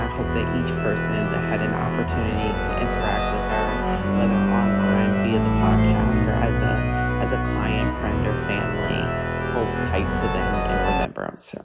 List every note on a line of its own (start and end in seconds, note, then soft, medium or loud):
0.09 2.01 E1 medium
0.09 2.01 E2 medium
0.26 0.40 B3 medium
0.42 0.57 E4 medium
0.59 0.73 G4 medium
0.75 0.89 E5 medium
0.92 1.06 B4 medium
1.08 1.22 E5 medium
1.24 1.38 G4 medium
1.40 1.54 E4 medium
1.55 1.70 B3 medium
1.72 1.87 B2 medium
1.89 2.02 B3 medium
2.05 3.94 F#1 loud
2.05 3.94 F#2 loud
2.20 2.35 B3 medium
2.36 2.51 A4 medium
2.52 2.67 B4 medium
2.68 2.83 D#5 loud
2.84 2.99 B4 medium
2.99 3.14 A5 loud
3.15 3.31 D#5 medium
3.32 3.47 B4 loud
3.48 3.63 A4 medium
3.65 3.80 B3 loud
3.81 3.95 F#3 medium
3.97 5.24 G1 loud
3.97 5.24 G2 loud
4.13 4.28 E4 medium
4.29 4.44 G4 medium
4.46 4.61 B4 medium
4.61 4.76 E5 loud
4.78 4.93 B4 medium
4.94 5.09 G5 loud
5.11 5.25 E5 medium
5.26 5.91 A1 medium
5.26 5.91 A2 medium
5.43 5.58 E4 medium
5.59 5.74 F#4 medium
5.76 5.91 C5 medium
5.93 7.87 B1 medium
5.93 7.87 B2 medium
6.09 6.24 D#4 medium
6.26 6.41 F#4 medium
6.42 6.57 B4 medium
6.58 6.74 F#5 medium
6.75 6.90 D#5 medium
6.92 7.07 F#5 medium
7.08 7.23 B4 medium
7.26 7.41 F#4 medium
7.43 7.57 D#4 medium
7.59 7.74 F#3 medium
7.76 7.90 D#4 medium
7.91 9.83 E1 medium
7.91 9.83 E2 medium
8.08 8.23 B3 medium
8.24 8.39 G4 medium
8.41 8.56 B4 medium
8.57 8.72 E5 medium
8.73 8.88 B4 medium
8.90 9.04 G5 loud
9.07 9.21 E5 medium
9.24 9.38 B4 medium
9.39 9.54 G4 medium
9.56 9.70 B3 medium
9.72 9.86 B2 medium
9.88 11.05 F#1 medium
9.88 11.05 F#2 loud
10.04 10.18 B3 medium
10.20 10.34 A4 medium
10.37 10.51 B4 medium
10.52 10.66 D#5 medium
10.68 10.82 B4 medium
10.84 10.98 A5 loud
11.00 11.05 D#5 medium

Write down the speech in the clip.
I hope that each person that had an opportunity to interact with her, whether online via the podcast or as a as a client, friend, or family, holds tight to them in remembrance